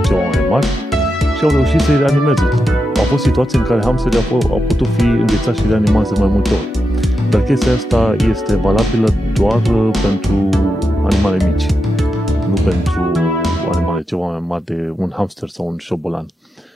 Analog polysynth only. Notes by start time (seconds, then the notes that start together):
0.34 C#4 F#4 B4
0.92 C#4 F#4 A4
1.21 D4 E4 A4
2.38 D#4 F#4 B4
2.67 D#4 F#4 A4
3.25 D#4 F#4 B4
3.54 E4 G4 B4
4.99 E4 G4 B4
5.87 D4 F#4 B4
7.33 D4 F#4 B4
8.20 C#4 F#4 A4
9.66 C#4 F#4 A4
10.53 D4 E4 A4
11.99 D4 E4 A4